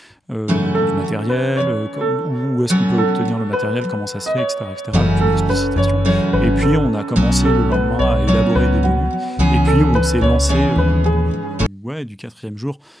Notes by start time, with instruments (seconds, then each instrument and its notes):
0.48 steel-string acoustic guitar F#2 C#3 E3 A3 C#4 F#4
0.75 upright piano A4
1.04 steel-string acoustic guitar F#2 C#3 E3
1.29 upright piano B4
1.57 steel-string acoustic guitar F#2 C#3, upright piano C#5
1.61 steel-string acoustic guitar E3
2.01 upright piano A4
2.70 steel-string acoustic guitar B2 F#3 B3 C#4 F#4
2.98 upright piano A4
3.25 steel-string acoustic guitar B2 F#3
3.53 upright piano B4
3.81 steel-string acoustic guitar B2 F#3
4.26 upright piano D#5
4.38 upright piano C#5
4.93 fingered electric bass F#1, steel-string acoustic guitar F#2 C#3 E3 A3 C#4 F#4
5.21 upright piano A4
5.49 steel-string acoustic guitar F#2 C#3 E3, upright piano B4
5.76 fingered electric bass F#1, steel-string acoustic guitar F#2 C#3 E3, upright piano C#5
6.05 steel-string acoustic guitar F#2 C#3 E3 A3 C#4 F#4, upright piano C#5
6.33 fingered electric bass G#1, upright piano B4
6.59 steel-string acoustic guitar F#2 C#3 E3, upright piano A4
7.16 fingered electric bass B1, steel-string acoustic guitar B2 F#3 B3 C#4 F#4
7.45 upright piano A4
7.71 steel-string acoustic guitar B2 F#3, upright piano B4
7.99 fingered electric bass B1, steel-string acoustic guitar B2 F#3, upright piano C#5
8.27 steel-string acoustic guitar B2 F#3 B3 C#4 F#4, upright piano C#5
8.55 fingered electric bass C#2, upright piano B4
8.83 steel-string acoustic guitar B2 F#3, upright piano F#4
9.11 steel-string acoustic guitar B2 F#3
9.39 fingered electric bass C#2, steel-string acoustic guitar C#3 E3 B3 C#4 G#4
9.67 upright piano A4
9.94 steel-string acoustic guitar C#3 E3, upright piano B4
10.21 fingered electric bass C#2, steel-string acoustic guitar C#3 E3, upright piano C#5
10.49 steel-string acoustic guitar C#3 E3 B3 C#4 G#4, upright piano C#5
10.76 fingered electric bass D#2, upright piano B4
11.04 steel-string acoustic guitar C#3 E3, upright piano G#4
11.31 steel-string acoustic guitar C#3 E3
11.59 fingered electric bass A1, steel-string acoustic guitar A2 E3 A3 C#4 E4 A4